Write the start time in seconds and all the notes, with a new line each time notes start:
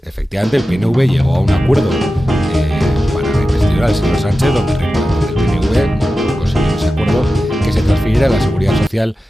0.43 snare
0.57 snare
0.68 high tom
0.82 high tom
0.94 mid tom
1.09 mid tom
1.20 floor tom
1.35 floor tom
1.48 F1 D#3 G#3 C4 D#4 G4, kick, closed hi-hat, shekere
1.74 A#3 D#4 G#4, snare, closed hi-hat, shekere
1.88 G#3 C4 F4 G4, snare, shekere
2.01 G4, closed hi-hat, high conga, shekere
2.15 F1, high conga
2.28 D#3 G#3 A#3 C4 D#4 F4 G4 G#4, open hi-hat, high conga, low conga, shekere
2.43 shekere
2.54 D#2 D#4, closed hi-hat, shekere
2.71 G#3 C4 G4
2.81 F1 A#3 D#4 F4 G#4, snare, closed hi-hat, high conga, shekere
2.96 kick, snare, shekere
3.08 G#4, snare, closed hi-hat, high conga, shekere
3.22 G#3 C4 F4 G4, snare
3.34 F1 A#3 D#4 G#4, closed hi-hat, high conga, low conga, shekere
3.48 kick, snare, closed hi-hat, shekere
3.60 G#1 D#3 G#3 D#4 G4, muted clean electric guitar stroke, kick, closed hi-hat, shekere
3.76 high conga
3.87 A#3 D#4 G#4, snare, closed hi-hat, shekere
4.02 G#3 C4 F4 G4, snare, closed hi-hat, shekere
4.14 G4, closed hi-hat, high conga, shekere
4.28 F1, snare, high conga
4.41 A#3 C4 D#4 F4 G4 G#4, muted clean electric guitar stroke, snare, open hi-hat, high conga, low conga, shekere
4.56 closed hi-hat, shekere
4.67 F1 D#4, closed hi-hat, shekere
4.82 G#3 C4 G4
4.93 D#2 A#3 D#4 F4 G#4, snare, closed hi-hat, high conga, shekere
5.08 kick, snare, high conga, low conga, shekere
5.21 G#4, closed hi-hat, high conga, shekere
5.35 A#1 G#3 C4 F4 G4, snare
5.47 A#3 D#4 F4, closed hi-hat, high conga, low conga, shekere
5.62 kick, snare, closed hi-hat, shekere
5.74 F1 D#3 G#3 C4 D#4 G4, kick, closed hi-hat, shekere
6.01 A#3 D#4 G#4, snare, closed hi-hat, shekere
6.16 C4 F4 G4, snare, shekere
6.28 G4, closed hi-hat, high conga, shekere
6.42 F1, snare, high conga
6.55 D#3 G#3 A#3 C4 D#4 F4 G4 G#4, open hi-hat, high conga, low conga, shekere
6.69 shekere
6.81 D#2 D#4, closed hi-hat, shekere
6.97 G#3 C4 G4
7.08 F1 A#3 D#4 F4 G#4, snare, closed hi-hat, high conga, shekere
7.23 kick, snare, shekere
7.35 G#4, closed hi-hat, high conga, shekere
7.49 G#3 C4 F4 G4, snare
7.60 F1 A#3 D#4 F4, closed hi-hat, low conga, shekere
7.76 kick, snare, closed hi-hat, shekere
7.87 G#1 D#3 G#3 C4 D#4 G4, kick, closed hi-hat, shekere
8.02 high conga
8.14 A#3 D#4 G#4, kick, snare, closed hi-hat, shekere
8.29 G#3 C4 F4 G4, snare, closed hi-hat, shekere
8.40 G4, closed hi-hat, high conga, shekere
8.56 F1, high conga
8.67 D#3 G#3 A#3 C4 D#4 F4 G#4 G#5, open hi-hat, high conga, low conga, shekere
8.71 G4
8.82 closed hi-hat, shekere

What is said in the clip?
efectivamente el PNV llegó a un acuerdo eh, para la investidura del señor Sánchez, donde, donde el PNV, bueno, pues consiguió en ese acuerdo que se transfiriera la seguridad social